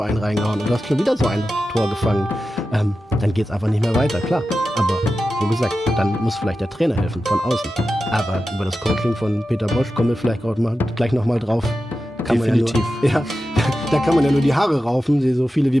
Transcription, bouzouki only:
0.37 D4
0.45 D4
0.53 D4
0.60 D4
0.67 D4
0.75 D4
0.83 D4
0.91 D4
0.99 D4
1.05 D4
1.24 E4
1.49 F4
1.77 G4
3.83 A#4
3.94 A4
4.10 A#4
4.52 C5
4.65 D5
4.77 C5
4.89 A#4
5.07 A4
5.18 G4
5.30 F4
5.41 E4
5.52 F4
5.63 G4
5.71 A4
5.87 G4
7.26 C5
7.51 D5
7.64 E5
7.76 F5
7.88 G5
8.01 F5
8.15 D5 E5
8.47 F5
8.73 E5
8.86 D5
9.68 D4
11.65 D4
12.75 F4
13.30 E4
13.58 D4
13.64 C4
13.72 D4
13.87 C4
14.12 A#3
14.21 A#3
14.29 A#3
14.36 A#3
14.42 A#3

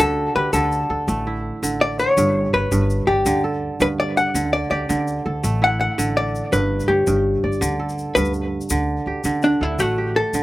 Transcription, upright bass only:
0.00 D2
0.35 D2
0.53 D2
0.90 D2
1.08 A1
1.62 A1
2.17 G1
2.53 G1
2.71 G1
3.08 G1
3.25 D2
3.80 D2
4.34 D2
4.71 D2
4.89 D2
5.26 D2
5.44 A1
5.98 A1
6.53 G1
6.89 G1
7.07 G1
7.44 G1
7.61 D2
8.16 D2
8.70 D2
9.06 D2
9.24 D2
9.61 D2
9.79 A1
10.33 A1

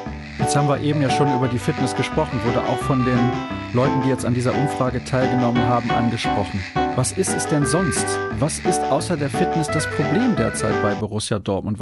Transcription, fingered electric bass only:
0.06 D2
0.74 A1
1.08 A1
1.43 G1
2.12 D2
2.46 D2
2.81 C2
3.50 G2
3.84 G2
4.19 G1
4.87 D2
5.21 A1
5.56 D2
5.90 D2
6.24 D2
6.76 D2
6.93 G1
7.62 D2
7.79 D2
7.96 G1
8.31 D2
8.99 A1
9.17 A1
9.34 D2
9.68 G1
10.37 D2
10.54 D2
10.71 G1

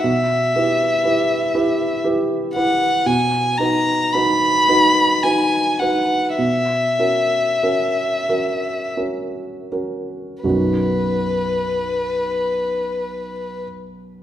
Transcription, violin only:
0.06 E5
2.54 F#5
3.06 G#5
3.57 A#5
4.13 B5
5.23 G#5
5.79 F#5
6.37 E5
10.44 B4

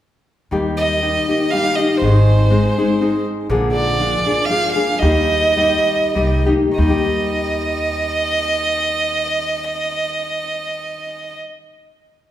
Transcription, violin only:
0.77 D#5
1.51 F5
1.76 D#5
1.98 C5
3.73 D5
4.45 F5
4.72 F5
4.99 D#5
6.79 D#5

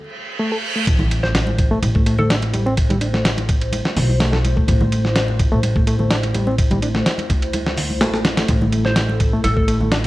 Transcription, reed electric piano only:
0.39 A3
0.52 A4
0.76 A3
1.71 A3
1.95 A3
2.06 A3
2.19 A3
2.30 D4
2.53 G3
2.66 C4
2.90 G3
3.01 D4
3.13 A3
4.20 A3
4.32 A4
4.56 A3
5.52 A3
5.76 A3
5.87 A3
6.00 A3
6.11 D4
6.34 G3
6.47 C4
6.71 G3
6.83 D4
6.95 A3
8.01 A3
8.14 A4
8.38 A3
9.33 A3
9.57 A3
9.68 A3
9.81 A3
9.92 D4

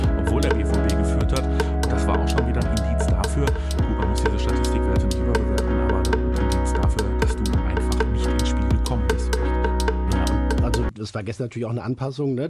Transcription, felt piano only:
Already playing: G#3 C#4 E4
0.00 E3 G#3
0.05 C#4 E4
0.70 E3 G#3
0.75 C#4 E4
1.87 E3 G#3
1.93 C#4 E4
2.57 E3 G#3
2.63 C#4 E4
3.74 F#3 B3
3.80 C#4 D#4
4.45 F#3 B3
4.50 C#4 D#4
5.62 F#3 B3
5.67 C#4 D#4
6.32 F#3 B3
6.38 C#4 D#4
7.49 F#3 B3
7.55 C#4 D#4
8.20 F#3 B3
8.25 C#4 D#4
9.37 F#3 B3
9.42 C#4 D#4
10.07 F#3 B3
10.13 C#4 D#4
10.80 F#3 B3 C#4
10.84 F#4

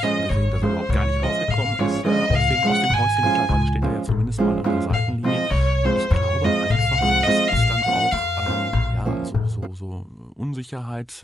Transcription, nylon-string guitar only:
0.03 F3 G#3 C#4 F4
0.62 F3 G#3 C#4 F4
1.22 F3 G#3 C#4 F4
1.79 F3 G#3 C#4 F4
2.05 F3 G#3 C#4 F4
2.63 F3 G#3 C#4 F4
3.23 F3 G#3 C#4 F4
3.82 F3 G#3 C#4 F4
4.38 F3 G#3 C#4 F4
4.64 F3 G#3 C#4 F4
5.23 F3 G#3 C4 F4
5.83 F3 G#3 C4 F4
6.43 F3 G#3 C4 F4
7.01 F3 G#3 C4 F4
7.26 F3 G#3 C4 F4
7.86 F3 A#3 C#4 F4
8.47 F3 A#3 C#4 F4
9.05 F3 A#3 C#4 F4
9.62 F3 A#3 C#4 F4

